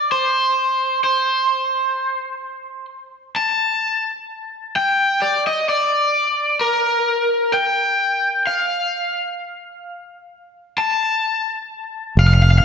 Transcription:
0.00 0.11 D5 medium
0.12 1.00 C5 medium
1.04 2.85 C5 soft
3.36 4.76 A5 medium
4.76 5.23 G5 medium
5.22 5.43 D5 medium
5.47 5.69 D#5 medium
5.69 6.57 D5 medium
6.61 7.56 A#4 medium
7.53 8.42 G5 medium
8.47 11.21 F5 soft
10.78 12.19 A5 medium
12.17 12.60 F1 medium
12.17 12.26 F5 medium
12.27 12.33 F5 medium
12.34 12.41 F5 medium
12.42 12.50 F5 medium
12.51 12.58 F5 medium
12.58 12.65 F5 medium

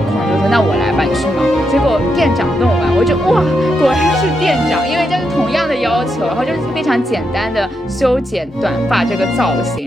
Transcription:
0.06 0.70 G1 medium
0.06 0.70 G2 medium
0.06 0.70 A#3 medium
0.06 0.71 D#4 medium
0.06 0.70 G4 medium
0.71 0.79 C2 medium
0.71 0.79 C3 medium
0.71 0.92 C4 medium
0.71 1.35 F4 medium
0.71 0.92 G#4 medium
0.92 1.00 C2 medium
0.92 1.01 C3 medium
0.92 1.03 C#4 medium
0.92 0.96 A#4 medium
1.03 1.07 D#4 medium
1.03 1.13 C5 medium
1.12 1.21 C2 medium
1.12 1.22 C3 soft
1.12 1.17 G4 medium
1.12 1.24 D#5 medium
1.23 1.27 F4 medium
1.23 1.35 C#5 medium
1.34 1.43 C2 medium
1.34 1.43 C3 medium
1.34 1.55 D#4 medium
1.34 2.00 D#4 medium
1.34 1.56 C5 medium
1.56 1.64 C2 medium
1.56 1.65 C3 medium
1.56 1.78 C#4 medium
1.56 1.77 A#4 medium
1.77 1.86 C2 medium
1.77 1.86 C3 medium
1.77 1.89 C4 medium
1.77 1.82 G#4 medium
1.88 1.93 D#4 medium
1.88 1.99 C5 medium
1.99 2.07 F1 medium
1.99 2.07 F2 medium
1.99 2.42 C#4 medium
1.99 3.25 F4 medium
1.99 2.42 A#4 medium
2.21 2.29 F1 medium
2.21 2.29 F2 medium
2.42 2.50 F1 medium
2.42 2.50 F2 soft
2.42 2.64 C4 medium
2.42 2.63 G#4 medium
2.62 2.72 F1 medium
2.62 2.71 F2 medium
2.62 3.15 G#3 medium
2.62 3.15 F4 medium
2.85 2.93 F1 medium
2.85 2.93 F2 medium
3.06 3.15 F1 medium
3.06 3.14 F2 medium
3.16 3.21 F4 medium
3.16 3.27 C#5 medium
3.26 3.78 D#2 medium
3.26 3.78 D#3 medium
3.26 3.70 D#4 medium
3.26 3.92 F#4 medium
3.26 3.70 C5 medium
3.70 3.91 F#4 medium
3.70 3.91 D#5 medium
3.90 4.43 D#2 medium
3.90 4.42 D#3 medium
3.90 4.54 D#4 medium
3.90 4.13 C5 medium
3.90 4.12 G#5 medium
4.13 4.33 A#4 medium
4.13 4.34 F#5 medium
4.34 4.42 A#4 medium
4.34 4.55 F#5 medium
4.55 5.06 D#2 medium
4.55 5.06 D#3 medium
4.55 5.18 C4 medium
4.55 4.97 A4 medium
4.55 4.98 F5 medium
4.97 5.06 D#4 medium
4.97 5.05 C5 medium
5.19 5.71 C#2 medium
5.19 5.71 C#3 medium
5.19 5.72 F4 medium
5.19 5.28 F4 medium
5.19 5.72 C#5 medium
5.42 5.63 D#4 soft
5.63 5.85 F4 medium
5.84 6.36 D#2 medium
5.84 6.36 D#3 medium
5.84 6.05 A#3 medium
5.84 6.50 D#4 medium
5.84 6.05 F#4 medium
6.06 6.17 C4 soft
6.06 6.17 G#4 medium
6.16 6.21 C#4 soft
6.16 6.28 A#4 medium
6.28 6.32 F4 soft
6.28 6.39 C#5 medium
6.39 6.43 D#4 soft
6.39 6.51 C5 soft
6.49 7.04 A#1 medium
6.49 7.03 A#2 medium
6.49 6.61 D#4 medium
6.49 7.18 F#4 soft
6.49 6.61 A#4 medium
6.62 6.73 C4 soft
6.62 6.73 G#4 soft
6.72 6.84 A#3 soft
6.72 6.84 F#4 medium
6.83 6.95 C#4 soft
6.83 6.95 A#4 soft
6.93 7.05 A#3 soft
6.93 7.00 F#4 soft
7.04 7.14 C4 soft
7.04 7.18 G#4 soft
7.16 7.72 F1 soft
7.16 7.71 F2 soft
7.16 7.83 C4 soft
7.16 8.18 F4 soft
7.16 7.86 A4 soft
7.85 8.40 C2 soft
8.53 9.12 A#1 soft
8.53 9.12 A#2 soft
8.53 8.64 A#3 soft
8.53 8.64 C#4 soft
8.53 8.64 A#4 soft
8.53 8.95 C#5 medium
8.65 8.76 F3 soft
8.65 8.74 A#3 soft
8.65 8.76 F4 soft
8.65 8.76 C#5 soft
8.75 8.85 A#3 soft
8.75 8.87 C#4 soft
8.75 8.87 A#4 soft
8.87 8.98 F3 soft
8.87 8.96 A#3 soft
8.87 8.98 F4 soft
8.87 8.98 C#5 soft
8.98 9.07 A#3 soft
8.98 9.08 C#4 soft
8.98 9.08 A#4 soft
8.98 9.62 F5 medium
9.09 9.20 F3 soft
9.09 9.19 A#3 soft
9.09 9.20 F4 soft
9.09 9.20 C#5 soft
9.20 9.77 A#1 soft
9.20 9.78 A#2 soft
9.20 9.30 A#3 soft
9.20 9.31 C#4 soft
9.20 9.31 A#4 soft
9.31 9.42 F3 soft
9.31 9.41 A#3 soft
9.31 9.43 F4 soft
9.31 9.42 C#5 soft
9.42 9.52 A#3 soft
9.42 9.52 C#4 soft
9.42 9.53 C#4 soft
9.42 9.52 A#4 soft
9.53 9.64 F3 soft
9.53 9.63 A#3 soft
9.53 9.64 F4 soft
9.53 9.64 C#5 soft
9.63 9.74 A#3 soft
9.63 9.74 C#4 soft
9.63 9.75 C#4 soft
9.63 9.74 A#4 soft
9.63 9.73 C#5 soft
9.74 9.78 A#3 soft
9.74 9.78 F4 soft
9.74 9.78 C#5 soft

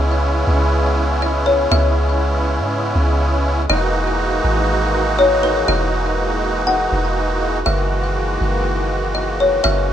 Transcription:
0.00 0.44 C#2 loud
0.00 3.66 C#3 medium
0.00 9.93 G#3 medium
0.00 3.66 B3 medium
0.00 3.66 C#4 medium
0.00 3.66 E4 medium
0.00 1.18 E5 loud
0.47 1.67 C#2 loud
1.22 1.46 D#5 medium
1.46 1.70 C#5 medium
1.71 2.60 C#2 loud
1.71 3.66 E5 loud
2.58 2.93 G#2 loud
2.95 3.67 C#2 loud
3.70 4.41 E1 loud
3.70 9.93 E3 medium
3.70 7.63 A#3 medium
3.70 7.63 D#4 medium
3.70 9.93 F#4 medium
3.70 5.14 D#5 loud
4.44 5.64 G#1 loud
5.19 5.42 C#5 medium
5.43 5.67 B4 medium
5.68 6.88 E1 loud
5.68 6.63 D#5 loud
6.67 7.62 F#5 medium
6.92 7.63 E1 loud
7.66 8.38 F#1 loud
7.66 9.63 D#3 medium
7.66 9.93 A#3 medium
7.66 9.11 E5 loud
8.41 9.61 F#1 loud
9.15 9.38 D#5 medium
9.40 9.64 C#5 medium
9.64 9.93 F#1 loud
9.64 9.93 C#4 medium
9.64 9.93 E5 loud

